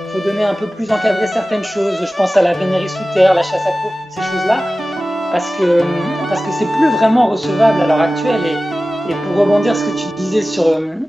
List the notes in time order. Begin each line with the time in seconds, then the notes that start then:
Already playing: E3
0.07 D5
0.89 F#3 F#5
1.32 E5
1.51 D5
1.65 F#5
1.72 E5
2.14 D5
2.34 B4
2.54 D3 D5
2.95 E5
3.16 F#5
3.36 A5
3.42 B5
3.49 A5
4.16 F#3 F#4 F#5
4.59 E5
4.79 D4 D5
4.93 E4 F#5
5.01 E5
5.42 D5
5.62 B4
5.79 D3 D4 D5
6.21 F#4 F#5
6.38 B5
6.45 A5
6.62 A4 A5
7.43 D3 D4
7.48 D4 D5
7.59 D4
7.67 D4
7.76 D4
7.83 D4
7.89 D4 F#5
7.97 D4
8.03 D4
8.12 D4
8.23 A5
8.28 F#4 F#5
8.71 E4 E5
9.11 D3 D4 D5
9.22 D4
9.29 D4
9.38 D4
9.46 D4
9.53 D4
9.61 D4
9.69 D4
9.78 D4
9.87 D4
9.93 D4
10.00 D4
10.07 D4
10.17 D4
10.24 D4
10.32 D4